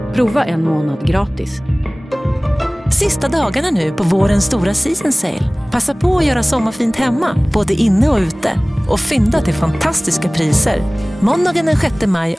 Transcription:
Already playing: A#1 C3 G#3 A#3 D#4 G4 A#4 C5 D5
0.08 closed hi-hat
0.26 finger snap, cross-stick, closed hi-hat
0.48 closed hi-hat
0.64 G#3 D#4 G4 A#4 C5 D5, closed hi-hat
0.87 closed hi-hat
1.04 C2 D#4, kick, closed hi-hat
1.26 closed hi-hat
1.44 closed hi-hat
1.66 kick, closed hi-hat
1.83 finger snap, cross-stick, closed hi-hat
2.06 closed hi-hat
2.22 A#1, kick, closed hi-hat
2.45 kick, closed hi-hat
2.62 closed hi-hat
2.84 kick, closed hi-hat
3.02 C2 C3 G3 D#4 A#4 D5, closed hi-hat
3.24 cross-stick, closed hi-hat
3.41 finger snap, cross-stick, closed hi-hat
3.63 closed hi-hat
3.79 C3 G3 D#4 A#4 D5, closed hi-hat
4.02 closed hi-hat
4.19 C2 C3 G3 A#3 C4 D#4 A#4 D5, kick, closed hi-hat
4.41 closed hi-hat
4.59 closed hi-hat
4.81 closed hi-hat
4.98 finger snap, cross-stick, closed hi-hat
5.21 closed hi-hat
5.38 A#1, kick, closed hi-hat
5.61 closed hi-hat
5.78 closed hi-hat
5.99 kick, closed hi-hat
6.04 cross-stick
6.17 D2 C3 C4 D#4 A#4 D#5, closed hi-hat
6.40 closed hi-hat
6.57 finger snap, cross-stick, closed hi-hat
6.79 closed hi-hat
6.96 C3 C4 D#4 A#4 D5, closed hi-hat
7.18 closed hi-hat
7.36 D#2 D#4 F4 D5, kick, closed hi-hat
7.57 closed hi-hat
7.75 closed hi-hat
7.97 kick, closed hi-hat
8.15 finger snap, cross-stick, closed hi-hat
8.37 closed hi-hat
8.54 C2, kick, closed hi-hat
8.77 kick, closed hi-hat
8.94 closed hi-hat
9.15 kick, closed hi-hat
9.33 D2 A#3 D#4 F4 G4 D5, closed hi-hat
9.56 cross-stick, closed hi-hat
9.74 finger snap, cross-stick, closed hi-hat
9.95 closed hi-hat
10.11 D#3 A#3 F4 G4 D5, closed hi-hat
10.34 closed hi-hat
10.51 G#1 D#3 G#3 A#3 C4 D#4 G4 A#4 C5 D5, kick, closed hi-hat
10.73 closed hi-hat
10.91 closed hi-hat
11.13 closed hi-hat
11.31 finger snap, cross-stick, closed hi-hat
11.53 closed hi-hat
11.69 G1, kick, closed hi-hat
11.93 closed hi-hat

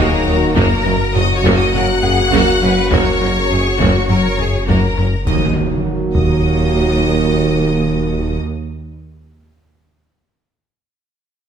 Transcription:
Already playing: D#1 D#3 F#3 A#3 D#4 F#4 A#4 D#5 F5 A#5
0.00 D#2 A#3 G#4
0.26 D#2 F#3 D#4 F#4
0.56 F#1 F#2 C#3 F#3 A#3 F#4 A#4 A#5, taiko
0.85 F#1 F#2 F#3 C#4
1.14 F#1 F#2 C#3 A#3 F#4 D#5 D#6
1.35 C#5 C#6
1.44 F#1 F#2 A#3 F#4, taiko
1.54 D#5 D#6
1.73 F#1 F#2 F#3 C#4 A#4 F#5 F#6, taiko low
2.03 F#2 G#4 F#5, taiko low
2.32 F#1 F#2 A#3 F#4, taiko
2.62 F#1 F#2 F#3 C#4 B4
2.91 F#1 F#2 A#3 F#4 A#4 C#5 C#6, taiko
3.21 F#1 F#2 F#3 C#4, taiko rim
3.50 F#1 F#2 C#3 A#3 G#4
3.79 F#1 F#2 A#3 F#4, taiko
4.09 F#1 F#2 F#3 C#4 A#4 C#5 C#6, taiko low
4.39 F#2 G#4, taiko low
4.67 F#1 F#2 A#3 F#4 A#4 A#5, taiko
4.97 F#1 F#2 F#3 C#4, taiko rim
5.26 D#1 D#2 D#3 F#3 A#3 F#4 D#5 D#6, taiko, impact
6.14 D#1 D#2 A#3 F#4 D#5 D#6, taiko

